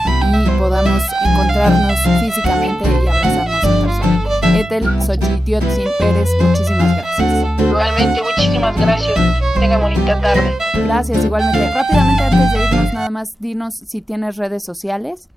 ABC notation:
X:1
M:3/4
L:1/8
Q:"Swing" 1/4=152
K:C
V:1 name="Violin"
(3b g e c d e g | _a f g e f e | ^f A c e f e | d F A d e z |
z4 B d | c B (3c d e f e | ^f A c e f e | d F A d e _d |
c E G B c e | z3 g f g | a f g e f ^f |]
V:2 name="Steel-string acoustic guitar"
[C,G,B,EG] z [C,G,B,EG] z [C,G,B,EG] z | [C,F,CD_A] z [C,F,CDA] z [C,F,CDA] z | [D,A,C^FA] z [D,A,CFA] z [D,A,CFA] z | [D,F,B,DG] z [D,F,B,DG] z [D,F,B,DG] z |
[C,G,B,EG] z [C,G,B,EG] z [C,G,B,EG] z | [F,CF_A] z [F,CFA] z [F,CFA] z | [D,A,C^FA] z [D,A,CFA] z [D,A,CFA] z | [D,F,B,DG] z [D,F,B,DG] z [D,F,B,DG] z |
[C,G,B,EG] z [C,G,B,EG] z [C,G,B,EG] z | [D,A,CFA] z [D,A,CFA] z [D,A,CFA] z | [D,F,B,DG] z [D,F,B,DG] z [D,F,B,DG] z |]
V:3 name="Steel-string acoustic guitar"
[C,G,B,EG] z [C,G,B,EG] z [C,G,B,EG] z | [C,F,CD_A] z [C,F,CDA] z [C,F,CDA] z | [D,A,C^FA] z [D,A,CFA] z [D,A,CFA] z | [D,F,B,DG] z [D,F,B,DG] z [D,F,B,DG] z |
[C,G,B,EG] z [C,G,B,EG] z [C,G,B,EG] z | [F,CF_A] z [F,CFA] z [F,CFA] z | [D,A,C^FA] z [D,A,CFA] z [D,A,CFA] z | [D,F,B,DG] z [D,F,B,DG] z [D,F,B,DG] z |
[C,G,B,EG] z [C,G,B,EG] z [C,G,B,EG] z | [D,F,CDA] z [D,F,CDA] z [D,F,CDA] z | [D,F,B,DG] z [D,F,B,DG] z [D,F,B,DG] z |]
V:4 name="Upright bass" clef=bass
C,,6 | C,,6 | D,,2 B,,,2 A,,,2 | G,,,6 |
C,,6 | F,,6 | D,,6 | G,,,2 A,,,2 B,,,2 |
C,,6 | D,,6 | G,,,6 |]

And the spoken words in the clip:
y podamos encontrarnos físicamente y abrazarnos en persona. Ethel Xochitiotzin Pérez, muchísimas gracias. Igualmente, muchísimas gracias. Tenga bonita tarde. Gracias, igualmente. Rápidamente, antes de irnos, nada más, dinos si tienes redes sociales.